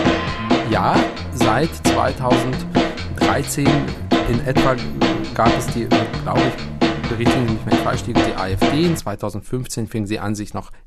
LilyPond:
<<
  \new Staff \with { instrumentName = "Fingered electric bass" } { \clef bass \time 4/4 \key f \mixolydian \tempo 4 = 133 f,8. a,16 c,8 f4 f,8 d,8 ees,8 | f,8. d,16 c,8 f4 f,8 f,8 c,8 | d,8. fis,16 a,,8 d4 d,8 bes,,8 c,8 | d,8. bes,,16 a,,8 d4 d,8 d,8 g,,8~ |
g,,8. b,,16 d,8 g,4 g,,8 g,,8 f,,8 | }
  \new DrumStaff \with { instrumentName = "Drums" } \drummode { \time 4/4 <cymc bd sn>8 <hh bd>8 <hh sn>8 <hh bd>8 <hh bd sn>8 hh8 <hh sn>8 hh8 | <hh bd sn>8 <hh bd>8 <hh sn>8 <hh bd>8 <hh bd sn>8 hh8 <hh sn>8 hh8 | <hh bd sn>8 <hh bd>8 <hh sn>8 <hh bd>8 <hh bd sn>8 hh8 <hh sn>8 hh8 | <hh bd sn>8 <hh bd>8 <hh sn>8 <hh bd>8 <hh bd sn>8 hh8 <hh sn>8 <hh bd sn>8 |
<hh bd sn>8 <hh bd>8 <hh sn>8 <hh bd>8 <hh bd sn>8 hh8 <hh sn>8 <hh sn>8 | }
>>